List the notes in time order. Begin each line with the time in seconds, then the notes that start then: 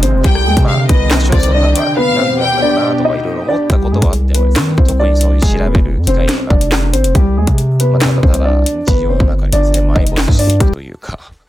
Already playing: C3 G#3 F4
0.02 G#1 C4 C5, closed hi-hat
0.14 F1
0.24 C2 D3 D#3 G3 G4 G5, kick, closed hi-hat
0.35 cross-stick
0.46 D#2 G#3 G#4
0.57 C3, kick, closed hi-hat
0.68 F5
0.89 C2 B3 B4 D#5, kick, closed hi-hat
1.11 snare, clap
1.22 B1
1.32 C2 C4 C5 D5, kick, cross-stick, closed hi-hat
1.43 closed hi-hat
1.54 D4 D5 D#5
1.75 G5, closed hi-hat
1.97 B2 B3 G4 B4 F5
2.18 C4 C5
2.40 G5
2.62 D4 D5
3.05 D#4 D#5
3.48 D4 D5
3.70 C2 G3 G4, kick, closed hi-hat
3.91 G2 G#3 G#4
4.02 C2, kick, closed hi-hat
4.13 closed hi-hat
4.35 B3 B4, closed hi-hat
4.56 D#3, snare, clap, closed hi-hat
4.78 C2 C4 C5, kick
4.88 closed hi-hat
5.00 D4 D5
5.21 closed hi-hat
5.42 F1 G#3 G#4, kick, closed hi-hat
5.64 D#1 B3 B4
5.75 F1, kick
5.96 F2
6.07 F1 C4 C5, closed hi-hat
6.29 snare, closed hi-hat
6.50 F1 D4 D5, kick
6.61 closed hi-hat
6.72 snare, clap
6.93 G#1 C4 C5, closed hi-hat
7.04 F1, closed hi-hat
7.15 C2 G3 G4, kick, closed hi-hat
7.36 D#2 G#3 G#4
7.47 C3, kick, closed hi-hat
7.58 closed hi-hat
7.80 B3 B4, closed hi-hat
8.01 snare, clap, closed hi-hat
8.23 C2 C4 C5, kick
8.34 closed hi-hat
8.45 D4 D5
8.66 closed hi-hat
8.87 G1 B3 B4, kick, closed hi-hat
9.09 F1 C4 C5
9.20 G1, kick
9.53 G1 D4 D5, closed hi-hat
9.74 closed hi-hat
9.95 F1 D#4 D#5, kick
10.07 closed hi-hat
10.17 snare, clap
10.28 G2, kick
10.39 D4 D5, open hi-hat
10.50 closed hi-hat
10.60 C2 G3 G4, kick, closed hi-hat